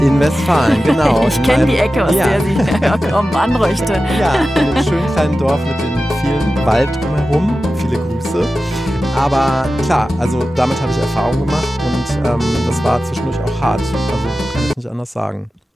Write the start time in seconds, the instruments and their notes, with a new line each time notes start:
Already playing: fingered electric bass D2, trumpet section F#4 D5
0.07 upright piano A3 A4 A5, high conga, low conga, maracas
0.22 fingered electric bass E2, upright piano C4 C5 C6, cowbell, high conga, low agogo, maracas
0.38 high conga, low agogo, claves, maracas
0.53 upright piano B2 B3 B4, trumpet section G4 E5, cowbell, maracas
0.68 trumpet section G4 E5, high conga, low agogo, maracas
0.85 upright piano E3 E4 E5, cowbell, high conga, low agogo, claves, maracas
1.00 fingered electric bass A1, trumpet section B4 G5, high conga, maracas
1.15 upright piano C4 C5 C6, trumpet section C5 A5, cowbell, high conga, low agogo, maracas
1.30 upright piano E3 E4 E5, trumpet section B4 G5, high conga, low agogo, claves, maracas
1.47 fingered electric bass C2, cowbell, high conga, low timbale, maracas
1.61 upright piano C3 C4 C5, trumpet section E4 C5, cowbell, high conga, low agogo, maracas
1.78 cowbell, high conga, low agogo, claves, maracas
1.93 upright piano E3 E4 E5, high conga, maracas
2.09 upright piano C3 C4 C5, cowbell, high conga, low agogo, maracas
2.24 fingered electric bass D2, upright piano F#3 F#4 F#5, cowbell, high bongo, high conga, maracas
2.40 cowbell, high bongo, high conga, low conga, low agogo, claves, maracas
2.55 upright piano A3 A4 A5, low bongo, high conga, maracas
2.70 fingered electric bass E2, upright piano C4 C5 C6, cowbell, low bongo, high conga, low agogo, maracas
2.86 low bongo, high conga, low agogo, claves, maracas
3.01 upright piano B2 B3 B4, trumpet section E4 B4, cowbell, high conga, maracas
3.17 trumpet section F#4 D5, high conga, low agogo, maracas
3.32 upright piano E3 E4 E5, trumpet section G4 E5, cowbell, high conga, low agogo, claves, maracas
3.48 fingered electric bass A1, trumpet section C5 A5, high conga, maracas
3.63 upright piano C4 C5 C6, trumpet section C5 G5, cowbell, low agogo, maracas
3.78 upright piano E3 E4 E5, trumpet section A4 F#5, high conga, low agogo, claves, maracas
3.94 fingered electric bass C2, cowbell, high conga, low timbale, maracas
4.09 upright piano C3 C4 C5, cowbell, high conga, low agogo, maracas
4.25 trumpet section G4 E5, cowbell, low agogo, claves, maracas
4.40 upright piano E3 E4 E5, trumpet section G4 E5, high conga, maracas
4.56 upright piano C3 C4 C5, cowbell, high conga, low agogo, maracas
4.71 fingered electric bass D2, upright piano F#3 F#4 F#5, trumpet section E4 C5, cowbell, high conga, maracas
4.86 trumpet section F#4 D5, cowbell, high conga, low conga, low agogo, claves, maracas
5.02 upright piano A3 A4 A5, high conga, low conga, maracas
5.17 fingered electric bass E2, upright piano C4 C5 C6, cowbell, high conga, low timbale, low agogo, maracas
5.33 high conga, low agogo, claves, maracas
5.48 upright piano B2 B3 B4, trumpet section G4 E5, cowbell, high conga, maracas
5.63 trumpet section G4 E5, high conga, low agogo, maracas
5.79 upright piano E3 E4 E5, cowbell, high conga, low agogo, claves, maracas
5.94 fingered electric bass A1, trumpet section C5 G5, high conga, maracas
6.09 upright piano C4 C5 C6, cowbell, high conga, low agogo, maracas
6.25 upright piano E3 E4 E5, high conga, low agogo, claves, maracas
6.40 fingered electric bass C2, cowbell, high conga, low timbale, maracas
6.55 upright piano C3 C4 C5, trumpet section G4 E5, cowbell, high conga, low agogo, maracas
6.71 trumpet section B4 F#5, cowbell, high conga, low agogo, claves, maracas
6.87 upright piano E3 E4 E5, high conga, maracas
7.02 upright piano C3 C4 C5, trumpet section G4 E5, cowbell, high conga, high timbale, low agogo, maracas
7.17 fingered electric bass D2, upright piano F#3 F#4 F#5, cowbell, high conga, high timbale, maracas
7.33 cowbell, high conga, low conga, high timbale, low agogo, claves, maracas
7.48 upright piano A3 A4 A5, high conga, low conga, low timbale, maracas
7.63 fingered electric bass E2, upright piano C4 C5 C6, cowbell, high conga, low timbale, low agogo, maracas
7.79 high conga, low timbale, low agogo, claves, maracas
7.94 upright piano B2 B3 B4, cowbell, high conga, maracas
8.10 high conga, low agogo, maracas
8.25 upright piano E3 E4 G4, cowbell, high conga, low agogo, claves, maracas
8.40 fingered electric bass A1, upright piano E3 E4 G4, trumpet D5, high conga, maracas
8.55 trumpet C5, cowbell, high conga, low agogo, maracas
8.71 upright piano E3 E4 G4, trumpet B4, high conga, low agogo, claves, maracas
8.86 fingered electric bass C2, trumpet A4, cowbell, high conga, low timbale, maracas
9.01 upright piano C3 C4 C5, trumpet G4, cowbell, high conga, low agogo, maracas
9.17 trumpet F#4, cowbell, high conga, low agogo, claves, maracas
9.28 trumpet G4, high conga, maracas
9.33 upright piano E3 E4 G4
9.39 trumpet F#4
9.48 trumpet E4, cowbell, high conga, low agogo, maracas
9.63 fingered electric bass D2, upright piano D3 D4 D5, trumpet C4, cowbell, high conga, maracas
9.78 upright piano F#3 F#4 A4, cowbell, high conga, low conga, low agogo, claves, maracas
9.94 upright piano F#3 F#4 A4, high conga, low conga, maracas
10.09 fingered electric bass E2, cowbell, high conga, low agogo, maracas
10.25 upright piano B2 B3 B4, high conga, low agogo, claves, maracas
10.40 upright piano B2 B3 B4, cowbell, maracas
10.55 trumpet A4, high conga, low agogo, maracas
10.71 upright piano E3 E4 G4, cowbell, high conga, low agogo, claves, maracas
10.86 fingered electric bass A1, upright piano E3 E4 G4, trumpet G4, high conga, maracas
11.01 cowbell, high conga, low agogo, maracas
11.17 upright piano E3 E4 G4, low agogo, claves, maracas
11.32 fingered electric bass C2, cowbell, high conga, low timbale, maracas
11.47 upright piano C3 C4 C5, trumpet A4, cowbell, high conga, low agogo, maracas
11.63 cowbell, low agogo, claves, maracas
11.78 upright piano E3 E4 G4, trumpet G4, high conga, maracas
11.93 cowbell, high conga, low agogo, maracas
12.09 fingered electric bass D2, upright piano D3 D4 D5, cowbell, high conga, maracas
12.24 upright piano F#3 F#4 A4, cowbell, high conga, low conga, low agogo, claves, maracas
12.39 upright piano F#3 F#4 A4, trumpet A4, high conga, maracas
12.55 fingered electric bass E2, cowbell, low conga, low agogo, maracas
12.70 upright piano B2 B3 B4, trumpet G4, low conga, low agogo, claves, maracas
12.85 upright piano B2 B3 B4, cowbell, high conga, maracas
13.01 high conga, low agogo, maracas
13.16 upright piano E3 E4 G4, cowbell, high conga, low agogo, claves, maracas
13.32 fingered electric bass A1, upright piano E3 E4 G4, high conga, maracas
13.47 cowbell, high conga, low agogo, maracas
13.62 upright piano E3 E4 G4, high conga, low agogo, claves, maracas
13.78 fingered electric bass C2, trumpet A4, cowbell, high conga, maracas
13.93 upright piano C3 C4 C5, trumpet G4, cowbell, high conga, low agogo, maracas
14.09 trumpet A4, cowbell, low agogo, claves, maracas
14.24 upright piano E3 E4 G4, trumpet B4, high conga, maracas
14.39 cowbell, high conga, low agogo, maracas
14.54 fingered electric bass D2, upright piano D3 D4 D5, trumpet C5, cowbell, high conga, maracas
14.70 upright piano F#3, low agogo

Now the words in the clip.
In Westfalen, genau. ich kenne die Ecke, aus ja. der Sie herkommen, Anreuchte. Ja, in dem schönen kleinen Dorf mit den vielen Wald drumherum. Viele Grüße. Aber klar, also damit habe ich Erfahrung gemacht und ähm, das war zwischendurch auch hart. Also kann ich nicht anders sagen.